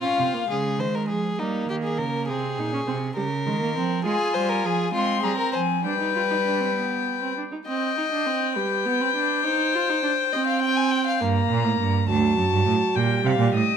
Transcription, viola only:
0.04 0.21 C#4 medium
0.20 0.36 C4 medium
0.35 0.49 A#3 medium
0.49 1.35 G#3 medium
1.40 2.31 A#3 medium
2.29 2.60 C4 medium
2.59 2.73 D#4 medium
2.73 2.79 C#4 medium
2.87 2.95 C4 medium
3.16 3.24 G3 medium
3.46 3.60 G#3 medium
3.62 3.75 A#3 medium
3.76 4.05 C4 medium
4.06 4.92 F4 medium
4.95 5.82 C4 medium
5.85 5.99 D4 medium
6.00 6.14 D#4 medium
6.15 6.21 F4 medium
6.30 6.36 D#4 medium
6.46 6.62 D4 medium
6.61 6.75 C4 medium
6.76 7.20 B3 medium
7.22 7.36 C4 soft
7.37 7.43 D4 medium
7.52 7.58 D#4 medium
7.67 7.94 C4 medium
7.97 8.03 D#4 medium
8.12 8.28 D4 medium
8.26 8.58 C4 medium
8.56 8.87 G3 medium
8.86 9.02 B3 medium
9.00 9.14 C4 medium
9.15 9.46 D4 medium
9.44 9.76 D#4 medium
9.75 9.91 F4 medium
9.89 10.02 D#4 medium
10.03 10.11 D4 medium
10.34 11.22 C4 medium
11.21 12.08 A#3 medium
12.09 12.98 F#3 medium
12.97 13.76 G3 medium

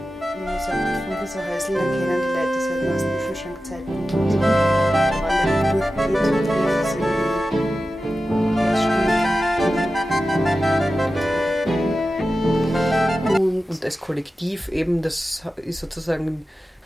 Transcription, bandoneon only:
0.21 0.33 E5 medium
0.47 0.71 F5 medium
0.71 0.83 G5 medium
0.85 0.97 G5 medium
1.10 1.22 E5 medium
1.37 1.68 D5 medium
1.70 1.77 D5 medium
1.75 3.30 C5 medium
4.41 4.89 C5 medium
4.41 4.92 E5 loud
4.93 5.09 E5 medium
4.93 5.09 G5 loud
5.11 5.19 A5 medium
5.11 5.19 C6 loud
5.29 5.44 G5 medium
5.29 5.44 B5 loud
5.46 5.61 E5 medium
5.46 5.61 A5 medium
5.63 5.71 E5 medium
5.63 5.70 G5 medium
5.81 5.88 D5 medium
5.81 5.88 F5 medium
5.98 6.05 C#5 medium
5.98 6.05 E5 loud
6.14 6.30 B4 medium
6.14 6.30 D5 medium
6.32 6.40 A4 medium
6.32 6.39 C#5 medium
6.48 6.64 C#5 medium
6.48 6.66 E5 medium
6.66 6.82 B4 medium
6.66 6.81 D5 medium
6.84 6.92 C#5 medium
6.84 6.91 E5 medium
7.01 7.49 A4 medium
7.01 7.48 C#5 medium
8.56 8.72 D5 medium
8.56 8.73 F5 medium
8.73 8.88 E5 medium
8.73 8.87 G5 medium
8.89 9.05 E5 medium
8.89 9.07 G5 medium
9.07 9.23 F5 medium
9.07 9.25 A5 loud
9.24 9.40 G5 medium
9.24 9.41 B5 loud
9.42 9.57 F5 medium
9.42 9.57 A5 medium
9.59 9.67 D5 medium
9.59 9.66 G5 medium
9.77 9.85 F5 medium
9.77 9.84 A5 medium
9.95 10.02 G5 medium
9.95 10.02 B5 loud
10.11 10.18 G5 medium
10.11 10.18 C6 loud
10.28 10.36 G5 medium
10.28 10.36 B5 medium
10.45 10.53 F5 medium
10.45 10.53 A5 loud
10.62 10.78 E5 medium
10.62 10.78 G5 medium
10.80 10.88 D5 medium
10.80 10.88 F5 medium
10.98 11.05 C5 medium
10.98 11.05 E5 medium
11.16 11.63 B4 medium
11.16 11.63 D5 medium
12.74 12.89 C5 medium
12.74 12.91 F5 medium
12.91 13.06 E5 medium
12.91 13.08 G5 medium
13.08 13.15 F5 medium
13.08 13.16 A5 medium
13.29 13.33 B5 medium
13.34 13.37 F5 medium
13.34 13.37 A5 loud

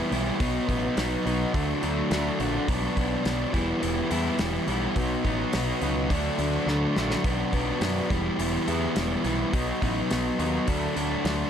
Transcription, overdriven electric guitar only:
0.00 0.10 E3 medium
0.00 0.11 G3 medium
0.00 0.12 B3 medium
0.00 0.13 E4 medium
0.12 0.38 E3 medium
0.12 0.39 G3 medium
0.12 0.39 B3 medium
0.12 0.39 E4 medium
0.40 0.67 B2 medium
0.40 0.68 F#3 medium
0.40 0.69 B3 medium
0.40 0.69 D#4 medium
0.68 0.95 B2 medium
0.68 0.96 F#3 medium
0.68 0.97 B3 medium
0.68 0.97 D#4 medium
0.96 1.24 B2 medium
0.96 1.25 F#3 medium
0.96 1.26 B3 medium
0.96 1.26 D#4 medium
1.25 1.52 B2 medium
1.25 1.53 F#3 medium
1.25 1.53 B3 medium
1.25 1.53 D#4 medium
1.54 1.82 D3 medium
1.54 1.82 F#3 medium
1.54 1.83 A3 medium
1.54 1.84 D4 loud
1.83 2.09 D3 medium
1.83 2.10 F#3 medium
1.83 2.11 A3 medium
1.83 2.12 D4 medium
2.10 2.39 D3 medium
2.10 2.39 F#3 medium
2.10 2.40 A3 medium
2.10 2.41 D4 medium
2.40 2.67 D3 medium
2.40 2.67 F#3 medium
2.40 2.67 A3 medium
2.40 2.68 D4 medium
2.69 2.96 B2 medium
2.69 2.97 F#3 medium
2.69 2.97 B3 medium
2.69 2.98 D4 loud
2.97 3.23 B2 medium
2.97 3.24 F#3 medium
2.97 3.25 B3 medium
2.97 3.25 D4 medium
3.24 3.52 B2 medium
3.24 3.52 F#3 medium
3.24 3.52 B3 medium
3.24 3.53 D4 medium
3.53 3.80 E3 medium
3.53 3.81 G3 medium
3.53 3.81 B3 medium
3.53 3.82 E4 loud
3.81 4.09 E3 medium
3.81 4.10 G3 medium
3.81 4.10 B3 medium
3.81 4.11 E4 loud
4.10 4.38 E3 medium
4.10 4.39 G3 medium
4.10 4.40 B3 medium
4.10 4.40 E4 medium
4.39 4.66 E3 medium
4.39 4.67 G3 medium
4.39 4.68 B3 medium
4.39 4.69 E4 medium
4.68 4.95 E3 medium
4.68 4.95 G3 medium
4.68 4.95 B3 medium
4.68 4.96 E4 medium
4.96 5.24 B2 medium
4.96 5.25 F#3 medium
4.96 5.25 B3 medium
4.96 5.26 D#4 medium
5.25 5.52 B2 medium
5.25 5.53 F#3 medium
5.25 5.54 B3 medium
5.25 5.54 D#4 medium
5.53 5.81 B2 medium
5.53 5.82 F#3 medium
5.53 5.82 B3 medium
5.53 5.83 D#4 medium
5.82 6.09 B2 medium
5.82 6.10 F#3 medium
5.82 6.10 B3 medium
5.82 6.10 D#4 medium
6.10 6.38 D3 medium
6.10 6.39 F#3 medium
6.10 6.39 A3 medium
6.10 6.40 D4 loud
6.39 6.66 D3 medium
6.39 6.67 F#3 medium
6.39 6.68 A3 medium
6.39 6.68 D4 medium
6.68 6.95 D3 medium
6.68 6.95 F#3 medium
6.68 6.96 A3 medium
6.68 6.96 D4 medium
6.96 7.23 D3 medium
6.96 7.23 F#3 medium
6.96 7.24 A3 medium
6.96 7.24 D4 medium
7.24 7.51 B2 medium
7.24 7.52 F#3 medium
7.24 7.53 B3 loud
7.24 7.54 D4 medium
7.53 7.81 B2 medium
7.53 7.81 F#3 medium
7.53 7.82 B3 medium
7.53 7.82 D4 medium
7.82 8.09 B2 medium
7.82 8.09 F#3 medium
7.82 8.10 B3 medium
7.82 8.10 D4 medium
8.10 8.38 E3 medium
8.10 8.39 G3 medium
8.10 8.39 B3 medium
8.10 8.40 E4 medium
8.39 8.66 E3 medium
8.39 8.67 G3 medium
8.39 8.68 B3 loud
8.39 8.68 E4 loud
8.67 8.94 E3 medium
8.67 8.95 G3 medium
8.67 8.96 B3 medium
8.67 8.97 E4 medium
8.96 9.23 E3 medium
8.96 9.24 G3 medium
8.96 9.25 B3 medium
8.96 9.25 E4 medium
9.24 9.52 E3 medium
9.24 9.52 G3 medium
9.24 9.52 B3 medium
9.24 9.53 E4 medium
9.53 9.80 B2 loud
9.53 9.80 F#3 medium
9.53 9.81 B3 medium
9.53 9.82 D#4 medium
9.81 10.08 B2 medium
9.81 10.09 F#3 medium
9.81 10.09 B3 medium
9.81 10.10 D#4 medium
10.10 10.37 B2 medium
10.10 10.38 F#3 medium
10.10 10.38 B3 medium
10.10 10.39 D#4 medium
10.38 10.66 B2 medium
10.38 10.66 F#3 medium
10.38 10.66 B3 medium
10.38 10.67 D#4 medium
10.67 10.94 D3 medium
10.67 10.95 F#3 medium
10.67 10.96 A3 loud
10.67 10.97 D4 medium
10.95 11.23 D3 medium
10.95 11.24 F#3 medium
10.95 11.25 A3 medium
10.95 11.25 D4 medium
11.24 11.50 D3 medium
11.24 11.50 F#3 medium
11.24 11.50 A3 medium
11.24 11.50 D4 medium

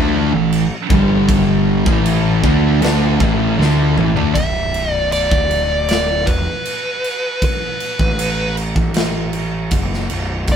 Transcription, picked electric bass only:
0.00 0.30 D2 loud
0.33 0.69 A1 medium
0.90 1.82 G1 loud
1.86 2.40 A1 loud
2.44 2.80 D2 loud
2.82 3.18 D2 medium
3.20 3.56 A1 loud
3.58 3.94 D2 medium
3.96 4.15 A1 loud
4.17 4.34 D2 loud
4.36 5.27 B0 medium
5.32 6.23 D1 medium
6.27 6.45 E1 loud
7.99 8.72 A1 loud
8.76 9.68 A1 medium
9.71 10.07 F#1 loud
10.12 10.47 B0 medium
10.48 10.55 B0 medium

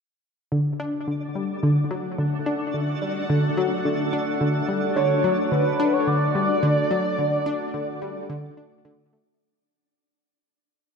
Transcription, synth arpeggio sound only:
0.52 0.74 D3 medium
0.80 0.94 D4 medium
1.07 1.29 D3 medium
1.35 1.50 G3 medium
1.63 1.78 D3 loud
1.91 2.05 F#3 medium
2.18 2.40 D3 medium
2.46 2.61 D4 medium
2.74 2.96 D3 medium
3.02 3.17 G3 medium
3.30 3.44 D3 medium
3.57 3.72 F#3 loud
3.85 4.07 D3 medium
4.13 4.28 D4 medium
4.41 4.63 D3 medium
4.69 4.83 G3 medium
4.96 5.11 D3 loud
5.24 5.39 F#3 medium
5.52 5.74 D3 medium
5.80 5.94 D4 loud
6.07 6.29 D3 medium
6.35 6.50 G3 medium
6.63 6.78 D3 loud
6.91 7.05 F#3 medium
7.18 7.40 D3 medium
7.46 7.61 D4 loud
7.74 7.96 D3 medium
8.02 8.16 G3 medium
8.30 8.44 D3 loud
8.57 8.79 D4 medium
8.85 9.00 D3 loud
9.13 9.35 A3 medium

